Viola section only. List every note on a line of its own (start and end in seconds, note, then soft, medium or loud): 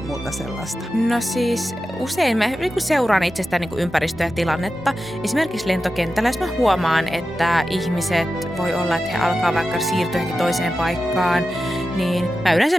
0.00 0.10 E3 soft
0.00 0.10 C4 soft
0.10 0.19 G3 medium
0.10 0.19 E4 soft
0.20 0.30 E3 soft
0.20 0.29 C4 medium
0.30 0.39 G3 soft
0.30 0.39 E4 medium
0.40 0.49 E3 soft
0.40 0.49 C4 soft
0.49 0.59 G3 soft
0.49 0.59 E4 soft
0.59 0.68 E3 soft
0.59 0.69 C4 soft
0.69 0.79 E3 medium
0.69 0.79 E4 medium
0.79 0.89 F#3 soft
0.79 0.89 C4 soft
0.89 0.99 E3 soft
0.89 0.99 E4 soft
0.99 1.09 F#3 soft
0.99 1.09 C4 soft
1.09 1.18 E3 soft
1.09 1.18 E4 soft
1.19 1.29 F#3 soft
1.19 1.29 C4 soft
1.28 1.39 E3 soft
1.28 1.39 E4 medium
1.38 1.48 F#3 soft
1.38 1.49 C4 soft
1.48 1.58 E3 soft
1.48 1.58 E4 soft
1.58 1.69 F#3 soft
1.58 1.69 C4 soft
1.69 1.79 E3 soft
1.69 1.79 E4 soft
1.78 1.89 F#3 soft
1.78 1.89 C4 soft
1.89 1.98 E3 soft
1.89 1.98 E4 medium
1.99 2.09 F#3 soft
1.99 2.09 C#4 soft
2.08 2.19 E3 soft
2.08 2.19 E4 soft
2.19 2.29 F#3 soft
2.19 2.29 C#4 soft
2.29 2.38 E3 soft
2.29 2.38 E4 soft
2.38 2.49 F#3 soft
2.38 2.49 C#4 soft
2.49 2.59 B3 soft
2.49 2.59 D#4 soft
2.59 2.70 A3 soft
2.59 2.70 C4 soft
2.69 2.80 B3 soft
2.69 2.80 D#4 soft
2.79 2.90 A3 soft
2.79 2.90 C4 soft
2.90 3.00 B3 soft
2.90 3.00 D#4 soft
3.00 3.11 A3 soft
3.00 3.11 C4 soft
3.11 3.21 E3 soft
3.11 3.21 E4 soft
3.21 3.32 G3 soft
3.21 3.32 B3 soft
3.32 3.43 E3 soft
3.32 3.43 E4 soft
3.43 3.53 G3 soft
3.43 3.53 B3 soft
3.53 3.63 E3 soft
3.53 3.63 E4 soft
3.64 3.74 G3 soft
3.64 3.74 B3 soft
3.74 3.85 E3 soft
3.74 3.85 E4 soft
3.85 3.95 G3 soft
3.85 3.95 B3 soft
3.96 4.05 E3 soft
3.96 4.05 E4 soft
4.06 4.17 G3 soft
4.06 4.17 B3 soft
4.16 4.27 E3 soft
4.16 4.27 E4 soft
4.27 4.37 G3 soft
4.27 4.37 B3 soft
4.97 6.12 F#4 medium
6.16 6.75 D#4 medium
6.76 7.91 G4 medium
7.94 9.14 E4 medium
9.14 10.30 F#4 medium
10.33 10.91 D#4 medium
10.92 11.51 F#4 medium
11.52 12.11 E4 medium
12.12 12.59 E4 medium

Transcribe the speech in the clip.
muuta sellaista? No siis usein mä niin seuraan itsestä niin ympäristöä ja tilannetta. Esimerkiksi lentokentällä, jos mä huomaan, että ihmiset voi olla, että he alkaa vaikka siirtyä johonkin toiseen paikkaan, niin mä yleensä